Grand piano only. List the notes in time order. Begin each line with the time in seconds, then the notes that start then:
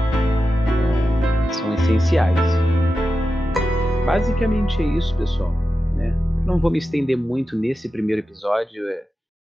Already playing: A2 E3 C4 E4 A4 C5
0.12 C4 E4 A4
0.66 C4 E4 F#4
1.22 C4 E4 C5
1.77 C4 E4 C5
2.36 C4 E4 A4
2.95 C4 E4 A4
3.54 E2 G3 E4
3.61 F#4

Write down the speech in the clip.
É, são essenciais. Basicamente é isso, pessoal. Né? Eu não vou me estender muito nesse primeiro episódio, é,